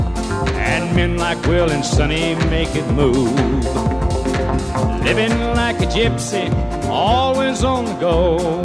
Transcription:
0.23 open hi-hat loud
0.47 kick loud
0.47 clap loud
0.71 open hi-hat medium
0.96 kick loud
1.20 open hi-hat loud
1.44 kick loud
1.44 clap loud
1.68 open hi-hat loud
1.92 kick loud
2.17 open hi-hat loud
2.41 kick loud
2.41 clap loud
2.65 open hi-hat loud
2.89 kick loud
3.13 open hi-hat loud
3.38 kick loud
3.38 clap loud
3.62 open hi-hat medium
3.86 kick loud
4.10 kick medium
4.10 open hi-hat loud
4.34 kick loud
4.34 clap loud
4.59 open hi-hat loud
4.83 kick loud
5.07 clap medium
5.07 open hi-hat loud
5.31 kick loud
5.31 clap loud
5.55 open hi-hat loud
5.79 kick loud
6.52 kick loud

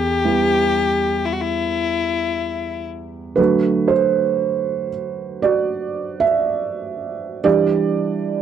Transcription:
0.00 3.34 E2 medium
0.00 1.27 G4 medium
0.24 3.34 G3 soft
0.24 3.34 B3 soft
0.24 3.34 E4 soft
1.26 1.34 E4 medium
1.33 1.42 F#4 medium
1.41 2.86 E4 medium
3.36 4.88 D3 soft
3.36 4.88 F#3 soft
3.36 4.89 A3 soft
3.36 5.39 F#4 medium
3.36 3.91 B4 medium
3.88 4.87 C5 medium
5.42 7.40 F#4 medium
5.42 6.21 D5 medium
6.20 7.48 E5 medium
7.44 8.41 E3 soft
7.44 8.41 G3 soft
7.44 8.41 D4 medium
7.44 8.41 G4 medium
7.44 8.41 D5 medium

